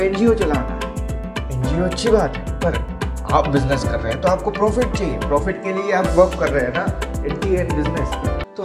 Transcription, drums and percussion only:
0.15 high conga
0.27 kick, low conga, shaker
0.41 finger snap, cross-stick, shaker
0.54 kick, shaker
0.68 high conga
0.81 finger snap, cross-stick, high conga, shaker
0.96 shaker
1.09 kick, low conga, shaker
1.23 high conga
1.36 finger snap, cross-stick, low conga, shaker
1.51 shaker
1.64 kick, shaker
1.91 high conga, shaker
2.06 finger snap, kick, cross-stick, shaker
2.19 shaker
2.35 high conga
2.47 kick, low conga, shaker
2.61 finger snap, cross-stick, shaker
2.74 kick, shaker
2.88 high conga
3.01 finger snap, cross-stick, high conga, shaker
3.17 shaker
3.29 finger snap, cross-stick, low conga, shaker
3.44 high conga
3.56 finger snap, kick, cross-stick, low conga, shaker
3.72 shaker
3.84 kick, shaker
4.11 high conga, shaker
4.27 finger snap, kick, cross-stick, shaker
4.39 shaker
4.55 high conga
4.67 kick, low conga, shaker
4.82 finger snap, cross-stick, shaker
4.94 kick, shaker
5.09 high conga
5.21 finger snap, kick, cross-stick, high conga, shaker
5.37 shaker
6.04 kick, crash, shaker
6.31 high conga, shaker
6.47 finger snap, kick, cross-stick, shaker
6.59 shaker
6.75 high conga
6.87 kick, low conga, shaker
7.02 finger snap, cross-stick, shaker
7.14 kick, shaker
7.29 high conga
7.42 finger snap, cross-stick, high conga, shaker
7.57 mid tom, shaker
7.69 finger snap, cross-stick, low conga, shaker
7.85 mid tom, high conga
7.97 finger snap, kick, cross-stick, low conga, shaker
8.12 shaker
8.25 kick, shaker

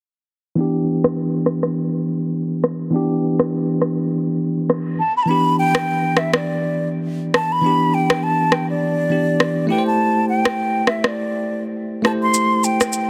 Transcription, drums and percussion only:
1.04 cross-stick
1.46 cross-stick
1.63 cross-stick
2.64 cross-stick
3.40 cross-stick
3.82 cross-stick
4.70 cross-stick
5.75 cross-stick
6.17 cross-stick
6.34 cross-stick
7.34 cross-stick
8.10 cross-stick
8.52 cross-stick
9.40 cross-stick
10.45 cross-stick
10.87 cross-stick
11.04 cross-stick
12.05 cross-stick
12.34 shaker
12.64 shaker
12.81 cross-stick, shaker
12.93 shaker

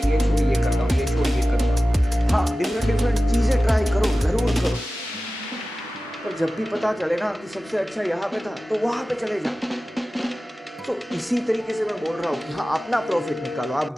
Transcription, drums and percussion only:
0.02 closed hi-hat, ride, shaker
0.20 snare, closed hi-hat, ride
0.37 closed hi-hat, ride, shaker
0.55 closed hi-hat, ride
0.63 shaker
0.72 closed hi-hat, ride, shaker
0.81 ride
0.89 kick, snare, closed hi-hat, ride
0.98 shaker
1.07 cross-stick, closed hi-hat, ride, shaker
1.16 snare
1.25 snare, closed hi-hat, ride
1.42 closed hi-hat, ride, shaker
1.59 snare, closed hi-hat, ride
1.77 cross-stick, closed hi-hat, ride, shaker
1.94 kick, closed hi-hat, ride
2.03 shaker
2.12 cross-stick, closed hi-hat, ride, shaker
2.21 ride
2.29 kick, snare, closed hi-hat, ride
2.38 shaker
2.47 closed hi-hat, ride, shaker
2.64 snare, closed hi-hat, ride
2.73 snare
2.81 snare, closed hi-hat, ride, shaker
2.98 snare, closed hi-hat, ride
3.16 cross-stick, closed hi-hat, ride, shaker
3.34 closed hi-hat, ride
3.43 shaker
3.51 closed hi-hat, ride, shaker
3.60 ride
3.69 kick, snare, closed hi-hat, ride
3.77 shaker
3.86 snare, closed hi-hat, ride, shaker
4.04 snare, closed hi-hat, ride
4.12 snare, shaker
4.21 kick, cross-stick, closed hi-hat, ride, shaker
4.39 closed hi-hat, ride
4.47 snare, shaker
4.56 snare, closed hi-hat, ride, shaker
4.65 snare
4.74 ride
4.91 ride
5.00 ride
5.09 ride
5.26 ride
5.43 ride
5.52 snare
5.61 ride
5.78 ride
5.96 ride
6.14 ride
6.31 ride
6.39 ride
6.48 ride
6.66 ride
6.74 snare
6.82 ride
7.00 ride
7.18 ride
7.35 ride
7.53 ride
7.69 ride
7.78 ride
7.87 ride
8.05 ride
8.22 ride
8.31 snare
8.39 ride
8.56 ride
8.74 ride
8.93 ride
9.10 ride
9.19 ride
9.27 ride
9.45 snare, ride
9.61 snare, ride
9.70 snare, ride
9.88 ride
9.96 snare, ride
10.13 snare, ride
10.19 snare, ride
10.23 snare, ride
10.31 ride
10.49 ride
10.57 ride
10.67 ride
10.84 ride
11.01 ride
11.10 snare
11.19 ride
11.37 ride
11.54 ride
11.70 ride
11.89 ride
11.97 ride
12.05 ride
12.23 ride
12.32 snare
12.41 ride
12.58 ride
12.75 ride
12.93 ride
13.11 ride
13.28 ride
13.37 ride
13.45 ride
13.63 ride
13.81 ride

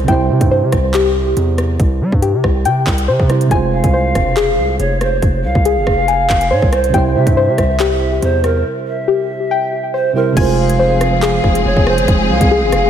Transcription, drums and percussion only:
0.08 kick, closed hi-hat
0.41 kick, closed hi-hat
0.72 kick, cross-stick, closed hi-hat
0.94 clap, closed hi-hat
1.37 closed hi-hat
1.58 cross-stick, closed hi-hat
1.80 kick, closed hi-hat
2.12 kick
2.22 closed hi-hat
2.44 kick, cross-stick
2.65 closed hi-hat
2.87 kick, clap
2.98 closed hi-hat
3.20 kick
3.30 cross-stick, closed hi-hat
3.41 closed hi-hat
3.51 kick, closed hi-hat
3.84 kick, closed hi-hat
4.15 kick, cross-stick, closed hi-hat
4.37 clap, closed hi-hat
4.80 closed hi-hat
5.01 cross-stick, closed hi-hat
5.22 kick, closed hi-hat
5.55 kick
5.65 closed hi-hat
5.87 kick, cross-stick
6.08 closed hi-hat
6.30 kick, clap
6.41 closed hi-hat
6.62 kick
6.73 cross-stick, closed hi-hat
6.84 closed hi-hat
6.94 kick, closed hi-hat
7.27 kick, closed hi-hat
7.58 kick, cross-stick, closed hi-hat
7.80 clap, closed hi-hat
8.22 closed hi-hat
8.44 cross-stick, closed hi-hat
10.37 kick, closed hi-hat, crash
10.70 closed hi-hat
11.01 cross-stick, closed hi-hat
11.22 clap, closed hi-hat
11.44 kick
11.55 closed hi-hat
11.77 kick
11.87 cross-stick
11.98 closed hi-hat
12.08 kick, closed hi-hat
12.41 kick, closed hi-hat
12.72 cross-stick, closed hi-hat

